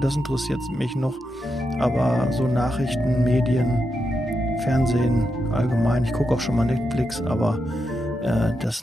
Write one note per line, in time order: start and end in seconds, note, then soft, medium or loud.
0.00 0.69 A#1 medium
0.00 0.69 A#2 medium
0.00 0.18 D4 medium
0.00 0.69 A#5 medium
0.33 0.48 F4 medium
0.50 0.66 D#4 medium
0.69 0.85 D4 medium
0.87 1.03 D#4 medium
1.06 1.22 F4 medium
1.23 1.39 G4 medium
1.42 2.05 D2 medium
1.42 2.05 D3 medium
1.42 1.89 A#3 medium
1.42 1.58 D5 medium
1.60 1.76 G5 medium
1.78 1.94 F5 medium
1.97 2.13 C4 medium
1.97 2.12 D#5 medium
2.14 2.37 A#1 medium
2.14 2.37 A#2 medium
2.14 2.37 D4 medium
2.14 2.77 D5 medium
2.51 2.73 C2 medium
2.51 2.73 C3 medium
2.51 2.66 A3 medium
2.70 2.85 A#3 medium
2.87 3.49 A#1 medium
2.87 3.49 A#2 medium
2.87 3.33 C4 medium
2.87 3.49 D#5 medium
3.41 3.56 D4 medium
3.60 3.82 A1 medium
3.60 3.82 A2 medium
3.60 3.82 C4 medium
3.60 3.81 F5 medium
3.94 4.16 G1 medium
3.94 4.16 G2 medium
3.94 4.16 A#3 medium
3.94 4.10 G5 medium
4.12 4.27 D#5 medium
4.29 4.51 A1 medium
4.29 4.51 A2 medium
4.29 4.51 A3 loud
4.29 4.90 F5 medium
4.65 4.87 F1 medium
4.65 4.87 F2 medium
4.65 4.80 C4 loud
4.82 4.98 F4 medium
4.99 5.22 G1 medium
4.99 5.22 G2 medium
4.99 5.22 D#4 loud
4.99 5.62 C5 medium
5.35 5.58 A1 medium
5.35 5.58 A2 medium
5.35 5.51 D4 loud
5.53 5.69 C4 medium
5.70 6.33 A#1 medium
5.70 6.33 A#2 medium
5.70 5.93 A#3 medium
5.70 5.94 D5 medium
6.07 6.23 D4 loud
6.07 6.30 D#5 medium
6.25 6.41 C4 medium
6.44 6.66 C2 medium
6.44 6.66 C3 medium
6.44 7.06 A#3 medium
6.44 7.06 F5 medium
6.79 7.02 D2 medium
6.79 7.02 D3 medium
7.15 7.38 F2 medium
7.15 7.38 F3 medium
7.15 7.62 D4 medium
7.15 7.38 A4 medium
7.52 7.75 D#2 medium
7.52 7.75 D#3 medium
7.52 7.68 A#4 medium
7.70 7.86 D#4 medium
7.70 7.86 C5 medium
7.88 8.11 D2 medium
7.88 8.11 D3 medium
7.88 8.11 F4 medium
7.88 8.51 D5 medium
8.24 8.47 C2 medium
8.24 8.47 C3 medium
8.24 8.40 A#3 medium
8.43 8.59 C4 medium
8.60 8.64 A#1 medium
8.60 8.64 A#2 medium
8.60 8.64 D4 medium
8.60 8.64 F5 medium